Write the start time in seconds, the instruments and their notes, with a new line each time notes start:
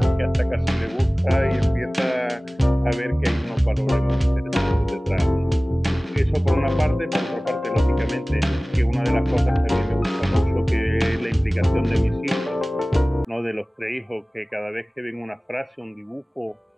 0.01 fingered electric bass F1, reed electric piano F3 C4 G4 A4, kick, closed hi-hat
0.05 reed electric piano E5
0.35 kick, closed hi-hat
0.54 fingered electric bass E1
0.67 snare, closed hi-hat
0.87 snare
0.99 fingered electric bass G1, kick, closed hi-hat
1.18 fingered electric bass F2, closed hi-hat
1.29 fingered electric bass G1, reed electric piano F3 C4 G4 A4, kick, closed hi-hat
1.34 reed electric piano E5
1.51 snare
1.62 fingered electric bass A1, kick, closed hi-hat
1.95 snare, closed hi-hat
2.30 closed hi-hat
2.48 closed hi-hat
2.59 fingered electric bass C2, reed electric piano C3 C4 F4 A#4 D5, kick, closed hi-hat
2.92 closed hi-hat
3.12 fingered electric bass D2
3.26 snare, closed hi-hat
3.45 snare
3.57 fingered electric bass C2, kick, closed hi-hat
3.77 fingered electric bass C3, closed hi-hat
3.87 fingered electric bass C2, reed electric piano C3 C4 F4 A#4, closed hi-hat
3.92 reed electric piano D5
4.10 snare
4.20 fingered electric bass C2, kick, closed hi-hat
4.53 fingered electric bass F#1, reed electric piano F#3 C#4 F4 G#4, snare, closed hi-hat
4.57 reed electric piano A#4
4.71 fingered electric bass G#1, kick
4.89 closed hi-hat
5.06 fingered electric bass F#1, closed hi-hat
5.17 fingered electric bass F1, reed electric piano F3 C4 E4 G4, kick, closed hi-hat
5.22 reed electric piano A4
5.52 kick, closed hi-hat
5.71 fingered electric bass E1
5.84 snare, closed hi-hat
6.04 snare
6.16 fingered electric bass G1, kick, closed hi-hat
6.35 fingered electric bass F2, closed hi-hat
6.46 fingered electric bass G1, reed electric piano F3 C4 E4 G4, kick, closed hi-hat
6.51 reed electric piano B4
6.57 reed electric piano C5
6.68 snare
6.79 fingered electric bass A1, kick, closed hi-hat
7.12 reed electric piano D5 G5, snare, closed hi-hat
7.45 reed electric piano C5 F5, closed hi-hat
7.63 reed electric piano G4 C5, closed hi-hat
7.75 fingered electric bass C2, reed electric piano C3 C4 D4 E4, kick, closed hi-hat
7.79 reed electric piano A#4
7.85 reed electric piano F4
7.98 snare
8.09 closed hi-hat
8.27 fingered electric bass D2, closed hi-hat
8.42 snare, closed hi-hat
8.61 snare
8.74 fingered electric bass C2, kick, closed hi-hat
8.93 fingered electric bass C3, closed hi-hat
9.03 reed electric piano C3 C4 D4 E4, closed hi-hat
9.07 fingered electric bass C2, reed electric piano A4
9.13 reed electric piano F4
9.26 snare
9.37 fingered electric bass C2, reed electric piano F5, kick, closed hi-hat
9.49 reed electric piano G5
9.56 kick
9.68 fingered electric bass F#1, reed electric piano F#3 C#4 F4 G#4 A#5, closed hi-hat
9.72 reed electric piano A#4, snare
9.90 fingered electric bass G#1
10.02 reed electric piano D#6, snare, open hi-hat
10.22 fingered electric bass F#1, snare
10.32 fingered electric bass F1, reed electric piano F3 C4 E4 G4, kick
10.36 reed electric piano G#4, closed hi-hat
10.43 reed electric piano A4
10.68 kick, closed hi-hat
10.86 fingered electric bass E1
11.01 snare, closed hi-hat
11.20 snare
11.32 fingered electric bass G1, kick, closed hi-hat
11.50 fingered electric bass F2, closed hi-hat
11.61 fingered electric bass G1, reed electric piano F3 C4 E4 G4, kick, closed hi-hat
11.66 reed electric piano A4
11.85 snare
11.95 fingered electric bass A1, kick, closed hi-hat
12.28 reed electric piano G4 C5, snare, closed hi-hat
12.46 reed electric piano A4 D5
12.61 reed electric piano G4 C5, closed hi-hat
12.79 reed electric piano E4 A4, closed hi-hat
12.91 fingered electric bass C2, reed electric piano C3 C4 D4 F4, kick, closed hi-hat
12.96 reed electric piano A#4